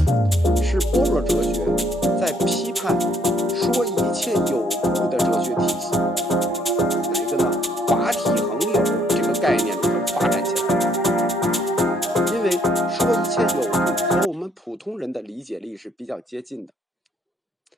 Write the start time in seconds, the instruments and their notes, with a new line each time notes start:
0.07 grand piano F3 G#3 A#3 D4 F4, string machine G#4 D5 A#5, sub drop, cabasa
0.32 cabasa
0.44 grand piano F3 G#3 A#3 D4 F4, cabasa
0.56 cabasa
0.81 cabasa
0.93 grand piano F3 G#3 A#3 D4 F4, cabasa
1.05 cabasa
1.28 grand piano F3 G#3 A#3 D4 F4, cabasa
1.43 cabasa
1.54 cabasa
1.66 grand piano F3 G#3 A#3 D4 F4
1.78 cabasa
1.91 cabasa
2.02 grand piano F3 G3 A#3 D4 F4, string machine G4 F5, cabasa
2.27 cabasa
2.39 grand piano F3 G3 A#3 D4 F4, cabasa
2.52 cabasa
2.65 cabasa
2.76 cabasa
2.88 grand piano F3 G3 A#3 D4 F4, cabasa
3.00 cabasa
3.14 cabasa
3.24 grand piano F3 G3 A#3 D4 F4, cabasa
3.38 cabasa
3.49 cabasa
3.61 grand piano F3 G3 A#3 D4 F4, cabasa
3.74 cabasa
3.87 cabasa
3.96 grand piano F3 G#3 C4 D#4 F4, string machine F4 D#5 G#5, cabasa
4.22 cabasa
4.34 grand piano F3 G#3 C4 D#4 F4, cabasa
4.47 cabasa
4.71 cabasa
4.83 grand piano F3 G#3 C4 D#4 F4, cabasa
4.95 cabasa
5.19 grand piano F3 G#3 C4 D#4 F4, cabasa
5.33 cabasa
5.44 cabasa
5.56 grand piano F3 G#3 C4 D#4 F4
5.68 cabasa
5.82 cabasa
5.92 grand piano F3 G#3 C4 D#4 F4, string machine D5, cabasa
6.17 cabasa
6.30 grand piano F3 G#3 C4 D#4 F4, cabasa
6.42 cabasa
6.55 cabasa
6.66 cabasa
6.78 grand piano F3 G#3 C4 D#4 F4, cabasa
6.91 cabasa
7.04 cabasa
7.15 cabasa
7.28 cabasa
7.39 grand piano F3 G#3 C4 D#4 F4, cabasa
7.52 cabasa
7.64 cabasa
7.77 cabasa
7.88 grand piano F3 G#3 A#3 D4 F4, string machine G#4 A#5, cabasa
8.12 cabasa
8.25 grand piano F3 G#3 A#3 D4 F4, cabasa
8.37 cabasa
8.61 cabasa
8.74 grand piano F3 G#3 A#3 D4 F4, cabasa
8.86 cabasa
9.09 grand piano F3 G#3 A#3 D4 F4, cabasa
9.23 cabasa
9.34 cabasa
9.47 grand piano F3 G#3 A#3 D4 F4
9.59 cabasa
9.72 cabasa
9.82 grand piano F3 G3 A#3 D4 F4, string machine G4 F5, cabasa
10.07 cabasa
10.20 grand piano F3 G3 A#3 D4 F4, cabasa
10.32 cabasa
10.45 cabasa
10.56 cabasa
10.68 grand piano F3 G3 A#3 D4 F4, cabasa
10.81 cabasa
10.94 cabasa
11.04 grand piano F3 G3 A#3 D4 F4, cabasa
11.18 cabasa
11.30 cabasa
11.42 grand piano F3 G3 A#3 D4 F4, cabasa
11.54 cabasa
11.67 cabasa
11.77 grand piano F3 G#3 C4 D#4 F4, string machine F4 D#5 G#5, cabasa
12.03 cabasa
12.15 grand piano F3 G#3 C4 D#4 F4, cabasa
12.27 cabasa
12.51 cabasa
12.64 grand piano F3 G#3 C4 D#4 F4, cabasa
12.76 cabasa
12.99 grand piano F3 G#3 C4 D#4 F4, cabasa
13.13 cabasa
13.25 cabasa
13.37 grand piano F3 G#3 C4 D#4 F4
13.49 cabasa
13.62 cabasa
13.73 grand piano F3 G#3 C4 D#4 F4, cabasa
13.87 cabasa
13.98 cabasa
14.10 grand piano F3 G#3 C4 D#4 F4, cabasa